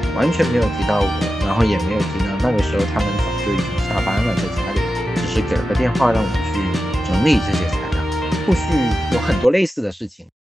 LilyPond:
<<
  \new Staff \with { instrumentName = "Violin" } { \time 4/4 \key ees \lydian \tempo 4 = 152 bes'4. g''4. ees''8 d''8 | c''8 bes'2 r4 c''8~ | c''4. f''4. d''8 c''8 | bes'8 a'2 r4 bes'8~ |
bes'4. g''4. ees''8 bes'8~ | bes'4. g''4. f''8 c''8 | }
  \new Staff \with { instrumentName = "Clean electric guitar" } { \time 4/4 \key ees \lydian bes'8 c''8 d''8 c''8 bes'8 d''4 c''8 | bes'8. c''16 d''8 bes'4 g'8 f'8 f'8 | bes'8 c''8 d''8 c''8 bes'8 d''4 c''8 | bes'8. g'16 f'8 g'4 f'8 f'8 bes'8 |
bes'8 c''8 d''8 c''8 bes'8 d''4 c''8 | bes'8. c''16 d''8 bes'4 g'8 f'8 f'8 | }
  \new Staff \with { instrumentName = "Overdriven electric guitar" } { \time 4/4 \key ees \lydian <ees g bes ees'>8. <g bes ees'>4 <g bes ees'>8. <ees g bes ees'>8 <ees g bes ees'>8 <ees g bes ees'>8 | <ees g bes ees'>8. <g bes ees'>4 <g bes ees'>8. <ees g bes ees'>8 <ees g bes ees'>8 <ees g bes ees'>8 | <bes, d f c' d'>8. <f c' d'>4 <f c' d'>8. <d f c' d'>8 <d f c' d'>8 <d f c' d'>8 | <bes, d f c' d'>8. <f c' d'>4 <f c' d'>8. <d f c' d'>8 <d f c' d'>8 <d f c' d'>8 |
<ees g bes ees'>8. <g bes ees'>4 <g bes ees'>8. <ees g bes ees'>8 <ees g bes ees'>8 <ees g bes ees'>8 | <ees g bes ees'>8. <g bes ees'>4 <g bes ees'>8. <ees g bes ees'>8 <ees g bes ees'>8 <ees g bes ees'>8 | }
  \new Staff \with { instrumentName = "Picked electric bass" } { \clef bass \time 4/4 \key ees \lydian ees,8. f,8. ees,8 ees8 ees,4 r8 | ees,8. ees,8. g,8 ees8 ees,8 ees,8 a,,8 | bes,,8. c,8. bes,,8 bes,8 bes,,4 r8 | bes,,8. bes,,8. d,8 bes,8 bes,,4 bes,,8 |
ees,8. f,8. ees,8 ees8 ees,4 r8 | ees,8. ees,8 r16 ees,8 ees8 ees,8 ees,8 ees,8 | }
  \new DrumStaff \with { instrumentName = "Drums" } \drummode { \time 4/4 <hh bd>8 hh8 <hh sn>8 <hh bd>8 <hh bd>8 <hh bd>8 <hh sn>8 <hh bd>8 | <hh bd>8 hh8 <hh sn>8 <hh bd>8 <hh bd>8 <hh bd>8 <hh sn>8 <hh bd>8 | <hh bd>8 hh8 <hh sn>8 <hh bd>8 <hh bd>8 <hh bd>8 <hh sn>8 <hh bd>8 | <hh bd>8 hh8 <hh sn>8 <hh bd>8 <hh bd>8 <hh bd>8 <hh sn>8 <hho bd>8 |
<hh bd>8 hh8 <hh sn>8 <hh bd>8 <hh bd>8 <hh bd>8 <hh sn>8 <hh bd>8 | <hh bd>8 hh8 <hh sn>8 <hh bd>8 <hh bd>8 <hh bd>8 <hh sn>8 <hh bd>8 | }
>>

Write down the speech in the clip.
完全没有提到我，然后也没有提到那个时候他们早就已经下班了，在家里了，只是给了个电话让我去整理这些材料。后续有很多类似的事情，